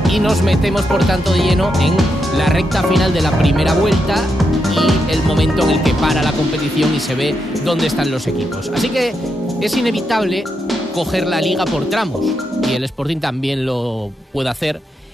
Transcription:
Already playing: F4 D#5 G#5
0.05 F4 G#4 A#4, kick, snare, closed hi-hat, tambourine, shaker
0.17 D#3 F3 G#3 C4, closed hi-hat, tambourine
0.29 F2, open hi-hat, shaker
0.42 closed hi-hat, tambourine, low conga, shaker
0.53 C#3 G#3 A#3 C4 C#4 C6, muted clean electric guitar stroke, kick, closed hi-hat, tambourine, high conga, shaker
0.66 muted clean electric guitar stroke, snare, closed hi-hat, tambourine
0.77 C2, open hi-hat, high woodblock, shaker
0.90 C#3 G#3 A#3 C4 C#4 G#4 A#4, tambourine, shaker
1.01 kick, snare, closed hi-hat, shaker
1.15 closed hi-hat, tambourine, high conga, shaker
1.26 F2, open hi-hat, shaker
1.38 C2 C#3 G#3 A#3, muted clean electric guitar stroke, tambourine, shaker
1.50 kick, closed hi-hat, tambourine, shaker
1.62 C#4 G#4 A#4, tambourine, shaker
1.74 F2 C#3 G#3 A#3 C4, open hi-hat, shaker
1.87 F1, closed hi-hat, tambourine, high conga, shaker
1.98 F1 C#4 G#4 C#5, kick, snare, closed hi-hat, shaker
2.11 C#3 G#3 A#3 C4, closed hi-hat, tambourine
2.22 D#2 F4 G4 C#5 G5, open hi-hat, shaker
2.36 D#2, closed hi-hat, tambourine, low conga, shaker
2.47 D#2 F3 G3 C#4 D#4, kick, closed hi-hat, tambourine, high conga, shaker
2.59 muted clean electric guitar stroke, closed hi-hat, tambourine
2.71 A#1, open hi-hat, high woodblock, shaker
2.83 F3 G3 C#4 D#4 F4 G4 C#5, tambourine, shaker
2.95 kick, snare, closed hi-hat, shaker
3.08 closed hi-hat, tambourine, high conga, shaker
3.19 D#2, open hi-hat, shaker
3.32 A#1 F3 G3 C#4 D#4, muted clean electric guitar stroke, tambourine, shaker
3.44 D#2, kick, closed hi-hat, tambourine, shaker
3.56 D#2 F4 G4 A#4, tambourine, shaker
3.68 F3 G3 C#4 D#4, open hi-hat, shaker
3.81 D#1, closed hi-hat, tambourine, high conga, shaker
3.91 F4 G4 C#5, kick, snare, closed hi-hat, tambourine, shaker
4.05 F3 G3 C#4 D#4, closed hi-hat, tambourine
4.16 C2, open hi-hat, shaker
4.29 closed hi-hat, tambourine, low conga, shaker
4.40 G3 A#3 C4 D#4 C5 A#5, muted clean electric guitar stroke, kick, closed hi-hat, tambourine, high conga, shaker
4.53 muted clean electric guitar stroke, snare, closed hi-hat, tambourine, shaker
4.64 G2, open hi-hat, high woodblock, shaker
4.77 G3 A#3 C4 D#4 A#4 D#5, closed hi-hat, tambourine, shaker
4.88 kick, snare, closed hi-hat, tambourine, shaker
5.01 closed hi-hat, tambourine, high conga, shaker
5.13 C2, open hi-hat, shaker
5.25 G2 G3 A#3 C4 D#4, muted clean electric guitar stroke, kick, closed hi-hat, tambourine, shaker
5.37 kick, closed hi-hat, tambourine, shaker
5.49 D#4 A#4 D#5, closed hi-hat, shaker
5.61 C2 G3 A#3 C4 D#4, open hi-hat, shaker
5.74 C2, closed hi-hat, tambourine, high conga, shaker
5.85 C2 D#4 A#4 C5, kick, snare, closed hi-hat, tambourine, shaker
5.98 G3 A#3 C4 D#4, snare, closed hi-hat, tambourine
6.10 C2, open hi-hat, shaker
6.22 snare, closed hi-hat, tambourine, low conga, shaker
6.33 G#3 C4 D#4 F4 G#4 D#5 G#5, downlifter, shaker
6.58 high woodblock, shaker
6.70 G#3 C4 D#4 F4, shaker
6.82 F4 G#4 F5, snare, shaker
7.07 shaker
7.19 G#3 C4 D#4 F4, shaker
7.30 F4 G#4 D#5, shaker
7.54 G#3 C4 D#4 F4, shaker
7.67 F4 G#4 D#5, shaker
7.79 snare, shaker
7.91 G#3 C4 D#4 F4, muted clean electric guitar stroke
8.04 shaker
8.17 shaker
8.27 F3 A#3 C4 C#4 G#4 A#4 C5 A#5, shaker
8.40 snare
8.52 high woodblock, shaker
8.64 F3 A#3 C4 C#4 G#4, shaker
8.75 F3 C#4 G#4 A#4 C5, snare, shaker
9.01 shaker
9.13 F3 A#3 C#4 G#4 C5, shaker
9.24 F3 C#4 G#4 A#4 D#5, shaker
9.48 F3 A#3 C4 C#4 G#4, shaker
9.61 F3 C#4 G#4 A#4 C5, shaker
9.73 snare, shaker
9.85 F3 A#3 C4 C#4 G#4, muted clean electric guitar stroke
9.96 D#4 F4 G4 C#5 D#5 G5, shaker
10.11 shaker
10.21 G3 C#4 D#4 F4, shaker
10.46 high woodblock, shaker
10.58 G3 C#4 D#4 F4, shaker
10.69 D#4 F4 G4 C#5, snare, shaker
10.94 shaker
11.06 G3 C#4 D#4 F4, shaker
11.18 D#4 F4 G4 C#5, shaker
11.42 G3 C#4 D#4 F4, shaker
11.54 D#4 F4 G4 C#5, shaker
11.66 snare, shaker
11.79 G3 C#4 D#4 F4, muted clean electric guitar stroke
11.91 shaker
12.04 shaker
12.14 G3 A#3 C4 D#4 A#4 C5 A#5, shaker
12.27 snare
12.39 high woodblock, shaker
12.51 G3 A#3 C4 D#4, shaker
12.62 D#4 A#4 D#5, snare, shaker

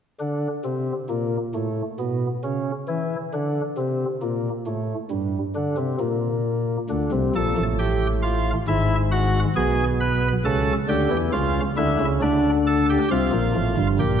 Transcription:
0.20 D3
0.64 C3
1.09 A#2
1.54 A2
1.99 B2
2.44 C#3
2.88 E3
3.34 D3
3.77 C3
4.22 A#2
4.67 A2
5.10 G2
5.55 D3
5.77 C3
6.00 A#2
6.89 D2 D3
7.12 C2 C3
7.35 A#1 A#2 A4
7.57 A1 A2
7.79 G4
8.23 F4
8.68 G#1 G#2 E4
9.12 F#4
9.56 B1 B2 G#4
10.01 B4
10.45 C#2 C#3 A4
10.88 D2 D3 G4
11.11 E2 E3
11.33 C#2 C#3 F4
11.77 D2 D3 E4
12.00 C#2 C#3
12.22 D2 D3 D4
12.67 A4
12.90 G4
13.11 C2 C3 F4
13.33 A#1 A#2
13.55 A1 A2
13.78 G1 G2
13.99 A#1 A#2 G4

